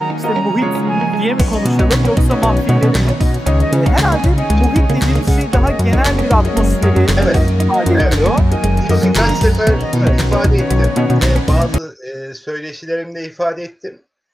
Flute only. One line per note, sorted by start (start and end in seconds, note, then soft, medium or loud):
0.25 0.60 A#5 medium
0.88 1.25 G#5 medium
1.54 1.64 D#5 medium
1.80 1.90 D#5 medium
2.05 2.16 C#5 medium
2.31 2.67 C#5 medium
3.21 3.33 D#5 medium
3.60 3.71 D#5 medium
3.86 3.97 F#5 medium
4.12 4.23 G#5 medium
4.38 4.74 G#5 medium
5.28 5.40 F#5 medium
5.67 5.78 D#5 medium
5.93 6.04 D#5 medium
6.19 6.30 C#5 medium
6.45 6.80 C#5 medium
7.34 7.47 D#5 medium
7.74 7.85 D#5 medium
8.00 8.11 F#5 medium
8.26 8.37 G#5 medium
8.52 8.87 G#5 medium
9.16 9.53 A#5 medium
9.81 9.92 D#5 medium
10.07 10.18 D#5 medium
10.33 10.44 C#5 medium
10.58 10.94 C#5 medium
11.48 11.61 D#5 medium